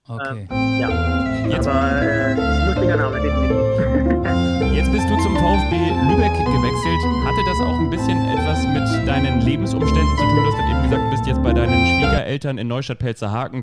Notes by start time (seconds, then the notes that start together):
0.50 A1 C4 G5
0.88 E2 A4 F5
1.07 C4
1.25 A1 E5
1.44 E4 C5
1.63 E2 C4 E5
1.81 F5
2.01 A1 E4 E5
2.19 C4
2.37 D2 A4 F5
2.76 A1 D4 C5
2.94 A4
3.13 D2 D5
3.32 C4
3.50 A1 A4 C5
3.86 D2 C4
4.06 F4
4.23 F2 C4 F5
4.61 C2 A4 G5
4.79 C4
4.98 F2 A5
5.16 E4 C6
5.34 C2 D4 A5
5.53 G5
5.71 F2 F4 A5
5.90 C4
6.08 E2 G#4 G#5
6.45 B1 B3 C6
6.65 G#4
6.82 E2 B5
7.03 B3
7.12 C6
7.21 B1 G#4 B5
7.58 E2 B3
7.78 E4
7.95 A1 C4 A5
8.34 E2 A4 G5
8.53 C4
8.71 A1
8.75 F5
8.90 E4 E5
9.07 E2 C4 G5
9.45 A1 E4
9.63 C4
9.81 D2 A4 C6
10.17 A1 D4 B5
10.37 A4
10.53 D2 A5
10.71 C4 F5
10.89 A1 A4 A5
11.29 D2 C4
11.47 F4
11.65 F2 C4 G5
12.02 C2 A4 F5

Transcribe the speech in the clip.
Okay. Ähm, ja. Jetzt- aber äh, lustiger Name, definitiv. Jetzt bist du zum VfB Lübeck gewechselt. Hatte das auch ein bisschen etwas mit deinen Lebensumständen zu tun? Du hast gerade eben gesagt, du bist jetzt bei deinen Schwiegereltern in Neustadt-Pelzerhaken.